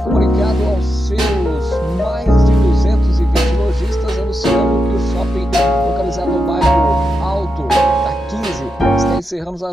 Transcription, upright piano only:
Already playing: F4 G4 D#5 F5
0.05 A#3 C4
0.12 D#4 F#4
1.19 G#4
1.46 A#4
1.72 C5
1.99 D#5
2.27 A3 C#4 D#4 G#4
3.36 B4
3.89 A4
4.44 A#3 C#4 F4 G#4 C#5
4.49 F4 G#4
5.54 C#5 F5
5.59 G#4
6.24 C#4 D#4 F4
6.61 A#5
6.66 C#5 F5
7.70 G#5
7.75 C5 C#5
8.80 A#3 C#4 F4 A#4 G5
8.85 A#4 C#5

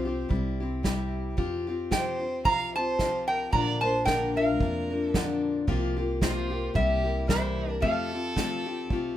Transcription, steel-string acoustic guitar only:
0.05 C4 F4 G4
0.29 G3 C4 E4 G4
0.60 C4 E4 G4
0.83 C3 G3 C4 E4 G4
1.37 F3 C4 F4 G4
1.67 C4 F4 G4
1.91 F3 C4 F4 G4
2.20 C4 F4 G4
2.45 F3 C4 F4 G4
2.75 C4 F4 G4
2.99 F3 C4 F4 G4
3.53 A#2 D3 F3 A#3 D4 A#4
3.82 F3 A#3 D4 A#4
4.06 A#2 D3 F3 A#3 D4 A#4
4.36 F3 A#3 D4 A#4
4.60 F3 A#3 D4 A#4
4.90 F3 A#3 D4 A#4
5.14 A#2 D3 F3 A#3 D4 A#4
5.67 C3 F3 A#3 F4 G4
5.97 A#3 F4 G4
6.21 C3 F3 A#3 F4 G4
6.50 A#3 F4 G4
6.74 G3 A#3 E4 G4
7.04 G3 A#3 E4 G4
7.27 C3 E3 G3 A#3 E4 G4
7.80 F3 A3 C4 F4 G4
8.12 C4 F4 G4
8.36 F3 A3 C4 F4 G4
8.66 C4 F4 G4
8.90 A3 C4 F4 G4

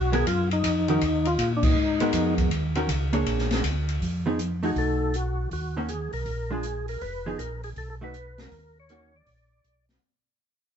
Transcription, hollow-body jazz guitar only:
0.12 G#3 B3 F#4 A#4
0.88 D#3 C#4 F#4 A#4
2.01 G#3 B3 F#4 A#4
2.76 D#3 C#4 F#4 A#4
3.13 A#3 D4 G#4 C#5
4.26 F3 B3 D#4 G#4
4.63 A3 D#4 F#4
5.77 D#3 A#3 C#4 F#4
6.51 G#3 D4 F4
7.26 F3 B3 D#4 G#4
8.01 A3 D#4 F#4
8.90 D#3 A#3 C#4 F#4

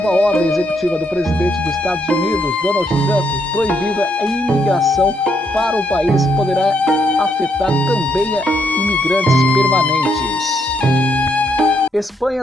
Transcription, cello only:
Already playing: G#2
1.26 D#2
2.91 C#3
4.49 C#3
6.08 C#3
7.68 C#3
9.27 C3
10.83 C3

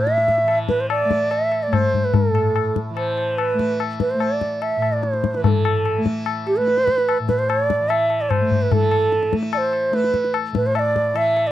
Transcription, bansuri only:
Already playing: E5
0.69 B4
0.80 C5
0.90 D5
1.31 E5
1.63 D5
1.73 C5
2.05 B4
2.15 A4
2.96 C5
3.38 B4
4.00 B4
4.11 C5
4.22 D5
4.62 E5
4.92 D5
5.03 C5
5.34 B4
5.44 A4 B4
6.47 G4
6.57 B4
7.28 B4
7.39 C5
7.49 C#5
7.64 D5
7.89 E5
8.21 D5
8.30 C5
8.62 B4
8.73 A4
9.54 C5 D5
9.95 B4
10.56 B4
10.66 C5
10.76 D5 E5
11.17 E5
11.47 D5

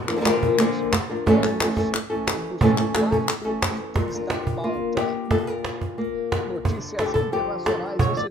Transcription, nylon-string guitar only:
0.09 F3 A#3 D4 A#4
0.16 D3 F3 A#3 D4 A#4
0.21 D3 F3 A#3 D4 A#4
0.25 A#2 D3 F3 A#3 D4 A#4
0.59 A#2 D3 F3 A#3 D4 A#4
0.93 muted nylon-string guitar stroke
1.10 F3 A#3 D4 A#4
1.26 A2 C#3 E3 A3 C#4 A4
1.43 E3 A3 C#4 A4
1.60 E3 A3 C#4 A4
1.77 E3 A3 C#4 A4
1.94 muted nylon-string guitar stroke
2.10 E3 A3 C#4 A4
2.61 A2 C#3 E3 A3 C#4 A4
2.78 E3 A3 C#4 A4
2.95 E3 A3 C#4 A4
3.11 E3 A3 C#4 A4
3.28 muted nylon-string guitar stroke
3.45 E3 A3 C#4 A4
3.96 A#2
4.14 D4 F4 A#4
4.32 G4
4.64 A#3 F4
4.97 G4
5.31 A#2 A4
5.47 A#4
5.98 A#3
6.65 D3
7.00 A4
7.06 G4
7.14 A4
7.32 F3 G4
7.66 A4
7.99 D3 C#5
8.17 D5

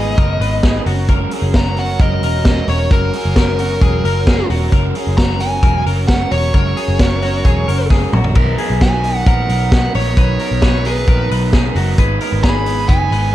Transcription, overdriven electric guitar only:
Already playing: G#3 B3 D#4 B4
0.18 G#2 D#3 G#3 B3 D#4 B4
0.41 G#3 B3 D#4 B4
0.63 G#3 B3 D#4 B4
0.85 C#4 F#4 A#4
1.09 F#3 G#3 C#4 F#4 A#4
1.31 C#4 F#4 A#4
1.54 G#3 C#4 F#4 A#4
1.76 C#4 F#4 A#4
2.00 F#3 G#3 C#4 F#4 A#4
2.22 C#4 F#4 A#4
2.46 G#3 C#4 F#4 A#4
2.68 C#4 F#4 A#4
2.91 F#3 G#3 C#4 F#4 A#4
3.13 C#4 F#4 A#4
3.36 G#3 C#4 F#4 A#4
3.59 C#4 F#4 A#4
3.81 F#3 G#3 C#4 F#4 A#4
4.04 C#4 F#4 A#4
4.26 G#3 C#4 F#4 A#4
4.50 C#4 F#4 A#4
4.72 F#3 G#3 C#4 F#4 A#4
4.95 C#4 F#4 A#4
5.17 G#3 C#4 F#4 A#4
5.39 C#4 F#4 A#4
5.62 F#3 G#3 C#4 F#4 A#4
5.85 C#4 F#4 A#4
6.07 G#3 C#4 F#4 A#4
6.31 C#4 F#4 A#4
6.54 F#3 G#3 C#4 F#4 A#4
6.77 C#4 F#4 A#4
7.00 G#3 C#4 F#4 A#4
7.23 C#4 F#4 A#4
7.45 F#3 G#3 C#4 F#4 A#4
7.67 C#4 F#4 A#4
7.90 G#3 C#4 F#4 A#4
8.12 C#4 F#4 A#4
8.35 B2 D#3 F#3 B3 D#4 A#4
8.58 F#3 B3 D#4 A#4
8.81 F#3 B3 D#4 A#4
9.03 F#3 B3 D#4 A#4
9.26 B2 D#3 F#3 B3 D#4 A#4
9.49 F#3 B3 D#4 A#4
9.71 F#3 B3 D#4 A#4
9.94 F#3 B3 D#4 A#4
10.17 B2 D#3 F#3 B3 D#4 A#4
10.40 F#3 B3 D#4 A#4
10.63 F#3 B3 D#4 A#4
10.86 F#3 B3 D#4 A#4
11.09 B2 D#3 F#3 B3 D#4 A#4
11.30 F#3 B3 D#4 A#4
11.54 F#3 B3 D#4 A#4
11.76 F#3 B3 D#4 A#4
11.99 G#2 D#3 G#3 B3 D#4 B4
12.22 G#3 B3 D#4 B4
12.44 G#3 B3 D#4 B4
12.66 G#3 B3 D#4 B4
12.89 G#2 D#3 G#3 B3 D#4 B4
13.11 G#3 B3 D#4 B4

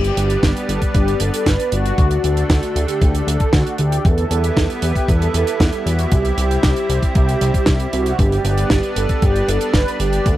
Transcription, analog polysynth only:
Already playing: G4
0.69 A4
0.95 G4
1.20 A4
1.46 B4
1.72 F#4
2.76 G4
3.27 A4
3.54 F#4
3.79 G4
4.05 A4
4.83 G4
5.09 A4
5.86 F#4
6.12 G4
7.16 G4
7.93 F#4
8.19 G4
8.97 A4
9.22 G4
9.48 A4
9.74 B4
10.00 G4
10.26 A4

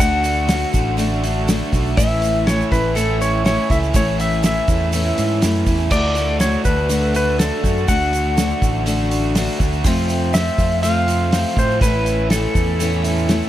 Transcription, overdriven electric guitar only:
0.00 D3 A3 D4 F#4
0.24 A3 D4 F#4
0.49 D3 A3 D4 F#4
0.98 D3 A3 D4 F#4
1.24 A3 D4 F#4
1.48 D3 A3 D4 F#4
1.73 A3 D4 F#4
1.97 A2 E3 A3 C#4 E4
2.22 A3 C#4 E4
2.46 E3 A3 C#4 E4
2.95 A2 E3 A3 C#4 E4
3.20 A3 C#4 E4
3.45 E3 A3 C#4 E4
3.70 A3 C#4 E4
3.94 A2 E3 A3 C#4 E4
4.18 A3 C#4 E4
4.43 E3 A3 C#4 E4
4.93 A2 E3 A3 C#4 E4
5.17 A3 C#4 E4
5.42 E3 A3 C#4 E4
5.66 A3 C#4 E4
5.90 D3 A3 D4 F#4
6.15 A3 D4 F#4
6.40 D3 A3 D4 F#4
6.89 D3 A3 D4 F#4
7.14 A3 D4 F#4
7.38 D3 A3 D4 F#4
7.62 A3 D4 F#4
7.86 D3 A3 D4 F#4
8.11 A3 D4 F#4
8.36 D3 A3 D4 F#4
8.85 D3 A3 D4 F#4
9.10 A3 D4 F#4
9.34 D3 A3 D4 F#4
9.59 A3 D4 F#4
9.84 F2 C3 F3 A3 C4 F4
10.08 F3 A3 C4 F4
10.33 F3 A3 C4 F4
10.82 F2 C3 F3 A3 C4 F4
11.07 F3 A3 C4 F4
11.31 F3 A3 C4 F4
11.55 F3 A3 C4 F4
11.80 A2 E3 A3 C#4 E4
12.05 A3 C#4 E4
12.30 E3 A3 C#4 E4
12.79 A2 E3 A3 C#4 E4
13.04 A3 C#4 E4
13.29 E3 A3 C#4 E4

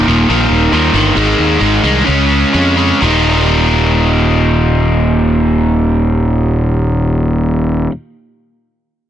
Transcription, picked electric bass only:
0.07 D#1
0.29 A#1
0.50 D#1
0.72 D#2
0.94 G1
1.16 G#1
1.39 D#2
1.61 G#1
1.83 C2
2.08 C#2
2.54 F2
3.02 D#1

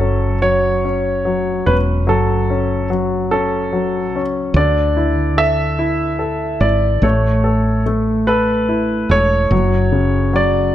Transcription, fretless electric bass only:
Already playing: F#1
1.67 E1
2.07 F#1
4.13 C#2
4.54 D2
6.60 G#1
7.02 A1
9.09 E1
9.51 F#1

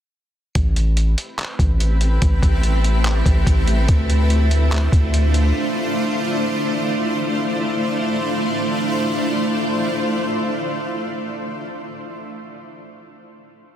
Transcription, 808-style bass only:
0.55 A1
1.59 A1
2.22 A1
2.43 A1
3.26 A1
3.47 A1
3.89 D2
4.92 D2

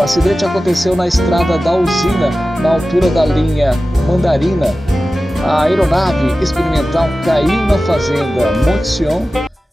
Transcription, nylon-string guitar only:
Already playing: A#2 G#3 D4 F4
0.21 F3
0.68 G#3 D4 F4
1.15 D#3 F#3 C#4 F4
1.84 F#3 C#4 F4
2.08 A#2
2.55 F#3 C#4 F4
3.02 G#3 B3 F#4 A#4
3.72 F3 B3
3.96 C#3
4.43 F3 B3 D4
4.89 F#2 F3 A#3 C4
5.35 F3 A#3 C4
5.83 C#3
6.06 F3 A#3 C4
6.76 C3 D#3 A#3 D4
7.22 D#3 A#3 D4
7.68 F3 A3 D#4 G4
7.92 A3 D#4 G4
8.39 D4 A4 C5
8.63 A#3
9.33 D4 A4 C5

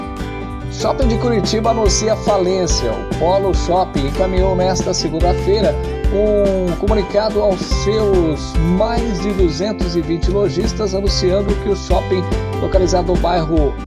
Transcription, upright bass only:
0.20 A1
0.61 B1
1.02 C2
1.86 B1
2.27 A1
2.70 G1
3.12 B1
3.54 A1
3.96 G1
4.38 F1
5.21 C2
6.04 G1
6.87 G1
7.71 C2
8.55 G1
9.39 F2
10.23 C2
11.07 C2
11.90 G2
12.74 G1
13.57 A1

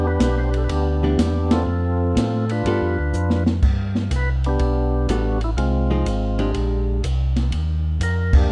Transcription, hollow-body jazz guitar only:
1.03 E3 B3 D4 G4
2.66 G3 B3 F4 A4
5.10 G3 B3 F#4 A4
5.90 F3 C4 D#4 G#4
6.39 G#3 D4 G4

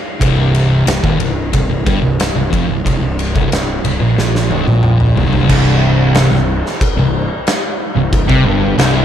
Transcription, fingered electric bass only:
0.21 C1
0.87 C1
1.04 D#1
1.20 C1
1.53 C1
1.69 C1
1.87 G1
2.02 C1
2.35 C1
2.53 F1
2.69 C1
2.86 C1
3.01 C1
3.36 C1
3.51 C1
3.84 C1
4.01 A#1
4.18 A#1
4.52 C1
4.67 A#1
5.16 C1
5.50 C1
6.31 C1
6.97 C1
7.96 C1
8.29 C2
8.45 G1
8.78 C1

